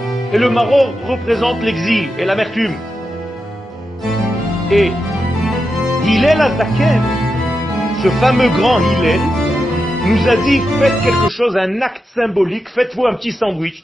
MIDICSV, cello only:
0, 0, Header, 1, 2, 480
1, 0, Start_track
1, 0, Key_signature, 0, "minor"
1, 0, Tempo, 675676
1, 938, Time_signature, 4, 2, 24, 8
1, 3336, Tempo, 664452
1, 8097, End_track
2, 0, Start_track
2, 0, Title_t, "Cello"
2, 0, Program_c, 0, 42
2, 0, Note_on_c, 0, 67, 75
2, 209, Note_off_c, 0, 67, 0
2, 219, Note_on_c, 0, 65, 70
2, 455, Note_on_c, 0, 62, 61
2, 466, Note_off_c, 0, 65, 0
2, 574, Note_off_c, 0, 62, 0
2, 587, Note_on_c, 0, 60, 50
2, 633, Note_off_c, 0, 60, 0
2, 707, Note_on_c, 0, 59, 59
2, 940, Note_off_c, 0, 59, 0
2, 945, Note_on_c, 0, 64, 65
2, 2357, Note_off_c, 0, 64, 0
2, 2862, Note_on_c, 0, 57, 93
2, 2972, Note_off_c, 0, 57, 0
2, 2981, Note_on_c, 0, 55, 82
2, 3028, Note_off_c, 0, 55, 0
2, 3110, Note_on_c, 0, 53, 82
2, 3349, Note_on_c, 0, 52, 79
2, 3359, Note_off_c, 0, 53, 0
2, 3463, Note_off_c, 0, 52, 0
2, 3468, Note_on_c, 0, 53, 82
2, 3589, Note_on_c, 0, 55, 79
2, 3600, Note_off_c, 0, 53, 0
2, 3697, Note_on_c, 0, 59, 76
2, 3707, Note_off_c, 0, 55, 0
2, 3811, Note_off_c, 0, 59, 0
2, 3816, Note_on_c, 0, 57, 102
2, 3931, Note_on_c, 0, 59, 91
2, 3942, Note_off_c, 0, 57, 0
2, 4055, Note_off_c, 0, 59, 0
2, 4064, Note_on_c, 0, 60, 90
2, 4297, Note_on_c, 0, 55, 86
2, 4308, Note_off_c, 0, 60, 0
2, 4533, Note_off_c, 0, 55, 0
2, 4537, Note_on_c, 0, 57, 77
2, 4773, Note_on_c, 0, 56, 90
2, 4783, Note_off_c, 0, 57, 0
2, 5008, Note_on_c, 0, 57, 86
2, 5019, Note_off_c, 0, 56, 0
2, 5246, Note_on_c, 0, 59, 89
2, 5257, Note_off_c, 0, 57, 0
2, 5492, Note_off_c, 0, 59, 0
2, 5498, Note_on_c, 0, 56, 83
2, 5734, Note_on_c, 0, 57, 96
2, 5744, Note_off_c, 0, 56, 0
2, 5975, Note_on_c, 0, 59, 96
2, 5986, Note_off_c, 0, 57, 0
2, 6097, Note_on_c, 0, 62, 93
2, 6108, Note_off_c, 0, 59, 0
2, 6212, Note_on_c, 0, 60, 91
2, 6223, Note_off_c, 0, 62, 0
2, 6452, Note_off_c, 0, 60, 0
2, 6457, Note_on_c, 0, 57, 94
2, 6693, Note_off_c, 0, 57, 0
2, 6697, Note_on_c, 0, 62, 98
2, 6815, Note_off_c, 0, 62, 0
2, 6822, Note_on_c, 0, 60, 89
2, 6929, Note_off_c, 0, 60, 0
2, 6933, Note_on_c, 0, 59, 90
2, 7178, Note_on_c, 0, 57, 90
2, 7189, Note_off_c, 0, 59, 0
2, 7300, Note_on_c, 0, 59, 89
2, 7311, Note_off_c, 0, 57, 0
2, 7423, Note_on_c, 0, 60, 91
2, 7434, Note_off_c, 0, 59, 0
2, 7660, Note_on_c, 0, 62, 108
2, 7670, Note_off_c, 0, 60, 0
2, 7774, Note_off_c, 0, 62, 0
2, 7779, Note_on_c, 0, 64, 91
2, 7826, Note_off_c, 0, 64, 0
2, 7901, Note_on_c, 0, 65, 103
2, 8097, Note_off_c, 0, 65, 0
2, 8097, End_track
0, 0, End_of_file